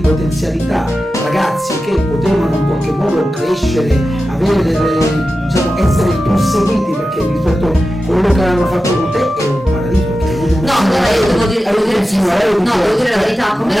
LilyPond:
<<
  \new Staff \with { instrumentName = "Analog synth lead" } { \time 7/4 \key bes \mixolydian \tempo 4 = 109 r4. bes'8 c''4 bes'4 aes'4 g'8 aes'8 f'8. r16 | r4. ees''8 f''4 ees''4 d''4 c''8 ees''8 c''8. r16 | r4. c''8 d''4 c''8 bes'2~ bes'8 r4 | }
  \new Staff \with { instrumentName = "Grand piano" } { \time 7/4 \key bes \mixolydian ees'4 c'8 d'8 ees'4 f'8 ees'8 d'8 ees'4 c'8 d'8 ees'8 | c'4 ees'8 d'8 ees'4 c'8 f'8 ees'8 c'4 d'8 ees'8 f'8 | ees'4 c'8 d'8 ees'4 f'8 ees'8 d'8 ees'4 c'8 d'8 ees'8 | }
  \new Staff \with { instrumentName = "Fingered electric bass" } { \clef bass \time 7/4 \key bes \mixolydian bes,,2 r4. bes,,2 r4 bes,8 | bes,,2 bes,,8 bes,,4 bes,,2 r8 bes,,8 bes,,8 | bes,,2 r4. bes,,2 r8 c,8 bes,,8 | }
  \new DrumStaff \with { instrumentName = "Drums" } \drummode { \time 7/4 <hh bd>8 hh8 hh8 <hh sn>8 <hh sn>8 hh8 <hh sn>8 <hh bd>8 hh8 hh8 hh8 hh8 hh8 <hh bd>8 | <hh bd>8 hh8 hh8 hh8 <hh sn>8 hh8 <hh sn>8 <hh bd>8 hh8 hh8 <hh sn>8 hh8 hh8 <hh bd>8 | <hh bd>8 hh8 <hh bd>8 hh8 <hh sn>8 hh8 <hh sn>8 <hh bd>8 <hh bd>8 <hh bd>8 <hh bd>8 hh8 \tuplet 3/2 { sn8 toml8 tomfh8 } | }
>>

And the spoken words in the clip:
potenzialità, ragazzi che potevano in qualche modo crescere, avere delle, diciamo, essere più seguiti perché rispetto a quello che hanno fatto con te è un paradiso perché hai avuto un No, allora io devo dire, devo dire- signore, no, devo dire la verità, come che-